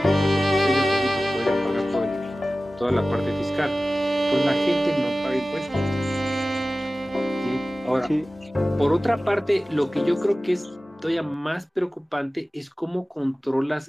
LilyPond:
<<
  \new Staff \with { instrumentName = "Cello" } { \time 6/8 \key g \dorian \tempo 4. = 42 g'2 r4 | r2. | r2. | r2. | }
  \new Staff \with { instrumentName = "Grand piano" } { \time 6/8 \key g \dorian << { r2 e''8 d''8 | r2. | r2. | r2. | } \\ { <g d' bes' d''>4 r8 <g d' bes' d''>4 r8 | <g d' a' bes'>4 r8 <g d' a' bes'>4 r8 | <g d' e' c''>4 r8 <g d' e' c''>4 r8 | <a d' f' c''>4 r8 <a d' f' c''>4 r8 | } >> }
  \new Staff \with { instrumentName = "Grand piano" } { \clef bass \time 6/8 \key g \dorian <g,, g,>2. | <g,, g,>2. | <g,, g,>2. | <g,, g,>2. | }
  \new Staff \with { instrumentName = "Violin" } { \time 6/8 \key g \dorian d'2~ d'8 r8 | d'2. | c'4. c'4 r8 | r2. | }
  \new Staff \with { instrumentName = "String section" } { \time 6/8 \key g \dorian <d bes g'>2. | r2. | r2. | r2. | }
  \new Staff \with { instrumentName = "Fingered electric bass" } { \clef bass \time 6/8 \key g \dorian g,,2. | g,,2. | g,,2. | g,,2. | }
>>